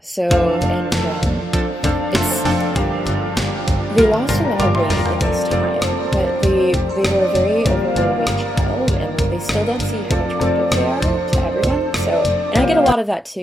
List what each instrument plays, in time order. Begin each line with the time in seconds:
0.31 double bass F1, clean electric guitar F3 A4, grand piano D4 A4 C5 F5, kick, closed hi-hat
0.62 double bass F1, clean electric guitar D4, closed hi-hat
0.92 double bass F1, clean electric guitar A4, snare, closed hi-hat
1.23 double bass F1, clean electric guitar D4, kick, closed hi-hat
1.53 analog polysynth F3 D4 A4, clean electric guitar C4, kick, closed hi-hat
1.84 double bass F1, analog polysynth F3 D4 A4, grand piano D4 A4 C5 F5, clean electric guitar D4, kick, closed hi-hat
2.15 double bass F1, analog polysynth F3 D4 A4, clean electric guitar A4, grand piano E5 C6, snare, closed hi-hat
2.30 grand piano C5 A5
2.45 double bass F1, analog polysynth F3 D4 A4, clean electric guitar C4, grand piano G5, open hi-hat
2.61 grand piano A4 F5
2.75 double bass G1, grand piano G2 D4 G4 A#4 F5, clean electric guitar F3 G4, kick, closed hi-hat
3.07 double bass G1, clean electric guitar D4, closed hi-hat
3.37 double bass G1, clean electric guitar G4, snare, closed hi-hat
3.68 double bass G1, clean electric guitar D4, kick, closed hi-hat
3.98 analog polysynth G3 F4 A#4, clean electric guitar A#3, kick, closed hi-hat, high tom
4.14 high tom
4.29 double bass G1, analog polysynth G3 F4 A#4, clean electric guitar D4, grand piano C5 A5, closed hi-hat, mid tom
4.44 grand piano D5 A#5
4.59 double bass G1, analog polysynth G3 F4 A#4, clean electric guitar G4, grand piano F5 D6, closed hi-hat, mid tom
4.75 grand piano E5 C6, mid tom
4.90 double bass G1, analog polysynth G3 F4 A#4, clean electric guitar A#3, grand piano D5 A#5, floor tom, open hi-hat
5.06 grand piano A#4 G5, floor tom
5.20 double bass F1, clean electric guitar F3 A4, grand piano C4 F4 A4 D5, soft synth lead D5, kick, closed hi-hat
5.51 double bass F1, grand piano C4 F4 A4 D5, clean electric guitar C4, closed hi-hat
5.82 double bass F1, clean electric guitar A4, soft synth lead C5, cross-stick, closed hi-hat
6.13 double bass F1, clean electric guitar D4, kick, closed hi-hat
6.43 double bass F1, clean electric guitar C4, soft synth lead C5, kick, closed hi-hat
6.74 double bass F1, clean electric guitar G4, kick, closed hi-hat
6.89 clean electric guitar A4
7.05 double bass F1, clean electric guitar D4, soft synth lead D5, cross-stick, closed hi-hat
7.35 double bass F1, clean electric guitar C4, closed hi-hat
7.65 double bass G1, grand piano G2 A#3 F4 G4 D5, clean electric guitar F3 A#4, soft synth lead F5, kick, closed hi-hat
7.96 double bass G1, grand piano A#3 F4 G4 D5, clean electric guitar A#3, closed hi-hat
8.27 double bass G1, clean electric guitar A#4, cross-stick, closed hi-hat
8.57 double bass G1, clean electric guitar D4, kick, closed hi-hat
8.88 double bass G1, clean electric guitar A#3, kick, closed hi-hat
9.19 double bass G1, clean electric guitar A#4, kick, closed hi-hat
9.49 double bass G1, clean electric guitar D4, cross-stick, closed hi-hat
9.80 double bass G1, clean electric guitar A#3, closed hi-hat
10.10 double bass F1, clean electric guitar F3 A4, grand piano C4 F4 A4 D5, soft synth lead D5, kick, closed hi-hat
10.41 double bass F1, grand piano C4 F4 A4 D5, clean electric guitar C4, closed hi-hat
10.72 double bass F1, clean electric guitar A4, soft synth lead C5, cross-stick, closed hi-hat
11.02 double bass F1, clean electric guitar D4, kick, closed hi-hat
11.33 double bass F1, clean electric guitar C4, soft synth lead C5, kick, closed hi-hat
11.63 double bass F1, clean electric guitar A4, kick, closed hi-hat
11.94 double bass F1, clean electric guitar D4, soft synth lead D5, cross-stick, closed hi-hat
12.25 double bass F1, clean electric guitar C4, closed hi-hat
12.55 double bass C2, grand piano C3 A#3 F4 G4 C5, clean electric guitar F3 G4, soft synth lead F5, kick, closed hi-hat
12.86 double bass C2, grand piano A#3 F4 G4 C5, clean electric guitar A#3, closed hi-hat